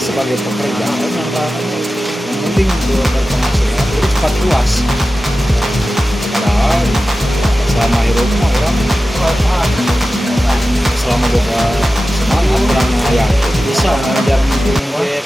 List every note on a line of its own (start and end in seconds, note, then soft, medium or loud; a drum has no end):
0.00 2.53 B2 medium
0.00 2.53 F#3 medium
0.00 2.53 D#4 medium
0.00 2.53 F#4 medium
0.00 0.13 G#4 medium
0.00 shaker soft
0.13 0.25 D#4 medium
0.13 shaker soft
0.38 0.50 G#3 medium
0.38 shaker medium
0.51 0.61 G#3 loud
0.51 shaker soft
0.62 0.74 G#3 medium
0.62 shaker soft
0.86 0.93 B3 medium
0.86 shaker medium
1.00 1.10 G#4 medium
1.00 shaker soft
1.11 shaker soft
1.24 1.34 F#3 medium
1.35 1.47 F#3 medium
1.35 shaker medium
1.48 shaker soft
1.59 1.71 G#4 medium
1.59 shaker soft
1.73 1.83 D#4 medium
1.84 shaker medium
1.97 2.08 G#4 medium
1.97 shaker soft
2.08 2.20 D#4 medium
2.08 shaker soft
2.33 2.45 G#3 medium
2.33 shaker medium
2.46 2.56 G#3 loud
2.46 shaker soft
2.56 3.01 G#1 loud
2.56 10.34 B2 medium
2.56 10.34 G#3 medium
2.56 2.69 G#3 medium
2.56 10.34 F#4 loud
2.56 10.34 A#4 medium
2.56 kick loud
2.56 closed hi-hat medium
2.56 muted conga medium
2.56 shaker soft
2.70 clap medium
2.81 2.89 B3 medium
2.81 open hi-hat loud
2.81 shaker loud
2.94 3.05 G#4 medium
2.94 closed hi-hat soft
2.94 muted conga soft
2.94 high conga medium
2.94 shaker medium
3.05 3.25 G#1 loud
3.05 kick loud
3.05 clap loud
3.05 closed hi-hat medium
3.05 shaker soft
3.19 3.29 F#3 medium
3.30 3.87 G#1 loud
3.30 3.42 F#3 medium
3.30 open hi-hat loud
3.30 muted conga soft
3.30 low conga loud
3.30 shaker medium
3.44 clap loud
3.44 shaker medium
3.54 3.67 G#4 medium
3.54 kick loud
3.54 closed hi-hat medium
3.54 high conga medium
3.54 shaker soft
3.68 3.78 D#4 medium
3.68 muted conga soft
3.79 clap medium
3.79 mid tom medium
3.79 open hi-hat medium
3.79 high conga loud
3.79 low conga loud
3.79 shaker medium
3.92 4.48 G#1 loud
3.92 4.03 G#4 medium
3.92 shaker medium
4.03 4.15 D#4 medium
4.03 kick loud
4.03 clap medium
4.03 closed hi-hat medium
4.03 shaker soft
4.17 clap loud
4.17 closed hi-hat soft
4.17 muted conga medium
4.17 high conga loud
4.28 4.40 G#3 medium
4.28 open hi-hat medium
4.28 shaker loud
4.41 4.51 G#3 loud
4.41 closed hi-hat soft
4.41 shaker medium
4.52 4.97 G#1 loud
4.52 4.64 G#3 medium
4.52 kick loud
4.52 clap medium
4.52 closed hi-hat medium
4.52 muted conga medium
4.52 shaker soft
4.65 mid tom medium
4.76 4.83 B3 medium
4.76 open hi-hat loud
4.76 shaker loud
4.89 5.00 G#4 medium
4.89 clap loud
4.89 closed hi-hat soft
4.89 muted conga soft
4.89 high conga loud
4.89 low conga medium
4.89 shaker medium
5.01 5.20 G#1 loud
5.01 kick loud
5.01 clap loud
5.01 closed hi-hat medium
5.01 shaker soft
5.14 5.24 F#3 medium
5.25 5.83 G#1 loud
5.25 5.37 F#3 medium
5.25 clap medium
5.25 open hi-hat medium
5.25 muted conga medium
5.25 low conga loud
5.25 shaker loud
5.38 low conga medium
5.38 shaker medium
5.49 5.62 G#4 medium
5.49 kick loud
5.49 closed hi-hat medium
5.49 shaker soft
5.63 5.73 D#4 medium
5.63 clap loud
5.63 muted conga soft
5.74 mid tom medium
5.74 open hi-hat medium
5.74 high conga loud
5.74 shaker medium
5.87 5.98 G#4 medium
5.87 shaker medium
5.98 6.10 D#4 medium
5.98 kick loud
5.98 clap loud
5.98 closed hi-hat medium
5.98 shaker soft
6.11 closed hi-hat soft
6.11 muted conga medium
6.11 high conga loud
6.22 6.35 G#3 medium
6.22 open hi-hat medium
6.22 high conga loud
6.22 shaker loud
6.36 6.46 G#3 loud
6.36 clap loud
6.36 closed hi-hat soft
6.36 shaker medium
6.47 6.92 G#1 loud
6.47 6.59 G#3 medium
6.47 kick loud
6.47 closed hi-hat medium
6.47 muted conga soft
6.47 shaker soft
6.71 6.79 B3 medium
6.71 clap medium
6.71 open hi-hat medium
6.71 shaker loud
6.85 6.96 G#4 medium
6.85 closed hi-hat soft
6.85 muted conga soft
6.85 high conga loud
6.85 shaker medium
6.96 7.15 G#1 loud
6.96 kick loud
6.96 clap loud
6.96 closed hi-hat medium
6.96 shaker soft
7.09 7.19 F#3 medium
7.09 clap loud
7.20 7.78 G#1 loud
7.20 7.32 F#3 medium
7.20 open hi-hat medium
7.20 muted conga soft
7.20 low conga medium
7.20 shaker loud
7.34 shaker medium
7.45 7.57 G#4 medium
7.45 kick loud
7.45 clap medium
7.45 closed hi-hat medium
7.45 high conga medium
7.45 shaker soft
7.58 7.68 D#4 medium
7.58 muted conga soft
7.69 mid tom medium
7.69 open hi-hat medium
7.69 high conga loud
7.69 low conga loud
7.69 shaker loud
7.82 8.38 G#1 loud
7.82 7.93 G#4 medium
7.82 clap medium
7.82 shaker medium
7.94 8.06 D#4 medium
7.94 kick loud
7.94 clap loud
7.94 closed hi-hat medium
7.94 shaker soft
8.07 closed hi-hat soft
8.07 muted conga soft
8.07 high conga loud
8.18 8.30 G#3 medium
8.18 clap medium
8.18 open hi-hat medium
8.18 shaker loud
8.31 8.41 G#3 loud
8.31 closed hi-hat soft
8.31 shaker medium
8.42 8.87 G#1 loud
8.42 8.55 G#3 medium
8.42 kick loud
8.42 closed hi-hat medium
8.42 muted conga medium
8.42 shaker soft
8.56 clap medium
8.56 closed hi-hat soft
8.56 mid tom medium
8.66 8.74 B3 medium
8.66 open hi-hat medium
8.66 shaker loud
8.80 8.91 G#4 medium
8.80 closed hi-hat soft
8.80 muted conga soft
8.80 high conga loud
8.80 low conga medium
8.80 shaker medium
8.91 9.10 G#1 loud
8.91 kick loud
8.91 clap loud
8.91 closed hi-hat medium
8.91 shaker soft
9.05 9.15 F#3 medium
9.15 9.64 G#1 loud
9.15 9.28 F#3 medium
9.15 open hi-hat medium
9.15 muted conga soft
9.15 low conga medium
9.15 shaker medium
9.28 clap loud
9.28 closed hi-hat soft
9.28 low conga medium
9.28 shaker medium
9.40 9.52 G#4 medium
9.40 kick loud
9.40 closed hi-hat medium
9.40 shaker soft
9.54 9.63 D#4 medium
9.54 muted conga soft
9.64 9.75 B1 loud
9.64 clap medium
9.64 mid tom medium
9.64 open hi-hat medium
9.64 high conga loud
9.64 shaker medium
9.77 9.88 B3 loud
9.77 clap soft
9.77 shaker medium
9.88 9.96 G#3 medium
9.88 kick loud
9.88 clap loud
9.88 closed hi-hat medium
9.88 shaker soft
10.02 clap medium
10.02 closed hi-hat soft
10.02 muted conga medium
10.02 high conga loud
10.13 10.25 G#3 medium
10.13 open hi-hat medium
10.13 high conga loud
10.13 shaker loud
10.26 10.37 B3 loud
10.26 closed hi-hat soft
10.26 shaker medium
10.37 10.82 G#1 loud
10.37 14.80 D#3 medium
10.37 14.80 F#3 medium
10.37 10.50 G#3 medium
10.37 14.24 B3 medium
10.37 14.80 F#4 loud
10.37 kick loud
10.37 closed hi-hat medium
10.37 muted conga medium
10.37 shaker soft
10.50 clap medium
10.62 10.69 B3 medium
10.62 open hi-hat medium
10.62 shaker loud
10.75 10.86 G#4 medium
10.75 closed hi-hat soft
10.75 muted conga soft
10.75 high conga medium
10.75 shaker medium
10.86 11.05 G#1 loud
10.86 kick loud
10.86 clap loud
10.86 closed hi-hat medium
10.86 shaker soft
11.00 11.10 F#3 medium
11.10 11.68 G#1 loud
11.10 11.23 F#3 medium
11.10 open hi-hat medium
11.10 muted conga soft
11.10 low conga medium
11.10 shaker medium
11.24 clap medium
11.24 shaker medium
11.35 11.47 G#4 medium
11.35 kick loud
11.35 closed hi-hat medium
11.35 high conga medium
11.35 shaker soft
11.48 11.58 D#4 medium
11.48 muted conga soft
11.59 clap medium
11.59 mid tom medium
11.59 open hi-hat medium
11.59 high conga loud
11.59 low conga medium
11.59 shaker medium
11.73 12.29 G#1 loud
11.73 11.83 G#4 medium
11.73 shaker medium
11.84 11.96 D#4 medium
11.84 kick loud
11.84 clap loud
11.84 closed hi-hat medium
11.84 shaker soft
11.97 clap medium
11.97 closed hi-hat soft
11.97 muted conga medium
11.97 high conga loud
12.08 12.20 G#3 medium
12.08 open hi-hat medium
12.08 shaker loud
12.21 12.31 G#3 loud
12.21 closed hi-hat soft
12.21 shaker medium
12.32 12.77 G#1 loud
12.32 12.45 G#3 medium
12.32 kick loud
12.32 clap medium
12.32 closed hi-hat medium
12.32 muted conga soft
12.32 shaker soft
12.45 mid tom medium
12.56 12.64 B3 medium
12.56 open hi-hat medium
12.56 shaker medium
12.70 12.81 G#4 medium
12.70 clap medium
12.70 closed hi-hat soft
12.70 muted conga soft
12.70 high conga medium
12.70 low conga medium
12.70 shaker medium
12.81 13.01 G#1 loud
12.81 kick loud
12.81 clap loud
12.81 closed hi-hat medium
12.81 shaker soft
12.95 13.05 F#3 medium
13.05 13.63 G#1 loud
13.05 13.18 F#3 medium
13.05 clap medium
13.05 open hi-hat medium
13.05 muted conga medium
13.05 low conga medium
13.05 shaker medium
13.19 low conga medium
13.19 shaker medium
13.30 13.42 G#4 medium
13.30 kick loud
13.30 closed hi-hat medium
13.30 shaker soft
13.43 13.53 D#4 medium
13.43 clap medium
13.43 muted conga soft
13.54 mid tom medium
13.54 open hi-hat medium
13.54 high conga medium
13.54 shaker medium
13.68 13.78 G#4 medium
13.68 shaker medium
13.79 13.91 D#4 medium
13.79 kick loud
13.79 clap loud
13.79 closed hi-hat medium
13.79 shaker soft
13.92 closed hi-hat soft
13.92 muted conga medium
13.92 high conga loud
14.03 14.15 G#3 medium
14.03 open hi-hat medium
14.03 high conga medium
14.03 shaker medium
14.17 14.27 G#3 loud
14.17 clap medium
14.17 closed hi-hat soft
14.17 shaker soft
14.27 14.72 G#1 loud
14.27 14.40 G#3 medium
14.27 14.80 C#4 medium
14.27 kick loud
14.27 closed hi-hat medium
14.27 muted conga medium
14.27 shaker soft
14.52 14.59 B3 medium
14.52 clap medium
14.52 open hi-hat medium
14.52 shaker loud
14.65 14.76 G#4 medium
14.65 closed hi-hat soft
14.65 muted conga soft
14.65 high conga medium
14.65 shaker medium
14.76 14.80 G#1 loud
14.76 kick loud
14.76 clap loud
14.76 closed hi-hat medium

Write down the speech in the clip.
sebagai pekerja eh, mentalnya yang penting ber- berpenghasilan jadi cepat puas. Nah, padahal nah, selama hidup mah orang selama boga semangat orang yakin bisa mengejar mimpi-mimpi